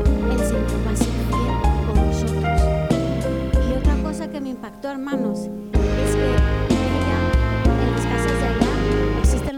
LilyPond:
<<
  \new Staff \with { instrumentName = "Grand piano" } { \time 6/8 \key aes \major \tempo 4. = 63 aes'16 bes'16 d''16 c''8 r8. c'''16 bes''16 aes''8 | g''8. f''16 ees''8 e''8 c''8 c''8~ | c''2 r4 | <bes c' ees' g' aes'>4. <a c' ees' f' a'>4. |
<bes des' f' aes' bes'>4. <c' f' ges' aes' bes'>4. | }
  \new Staff \with { instrumentName = "Grand piano" } { \clef bass \time 6/8 \key aes \major <aes c' d'>8 r2 r8 | <g bes ees'>4. <e bes des'>8 r4 | <f aes c'>2 <f aes c'>8 r8 | aes,4. r4. |
bes,4. aes,4. | }
  \new Staff \with { instrumentName = "Tonewheel organ" } { \time 6/8 \key aes \major <aes d' f' bes'>2. | <g bes ees' a' bes'>4. <bes des' e' ces'' c''>4. | r2. | <aes c' ees' bes' g''>4. <a c' ees' f' c''>4. |
<aes bes des' f' bes'>4. <ges bes c' aes' f''>4. | }
  \new Staff \with { instrumentName = "Horn section" } { \clef bass \time 6/8 \key aes \major << { r2. | r2. | r2. | aes4. c'4. |
bes4. aes4 r8 | } \\ { r2. | r2. | r2. | <c ees>4. <ees a>4. |
<des f>4. <c ees>4. | } >> }
  \new Staff \with { instrumentName = "Analog synth bass" } { \clef bass \time 6/8 \key aes \major bes,,2~ bes,,8 d,8 | ees,4. c,4 g,,8 | r2. | aes,,4. f,,4 a,,8 |
bes,,4. aes,,4 c,8 | }
  \new DrumStaff \with { instrumentName = "Drums" } \drummode { \time 6/8 <hh bd>8 hh8 hh8 <hh sn>8 hh8 <hh bd>8 | <hh bd>8 hh8 <hh bd>8 <hh sn>8 hh8 <hh bd>8 | <cymc bd>4. r4. | <cymc bd>8 cymr8 <bd cymr>8 <cymr sn>8 cymr8 <bd cymr>8 |
<bd cymr>8 cymr8 cymr8 <cymr sn>8 cymr8 <bd cymr>8 | }
>>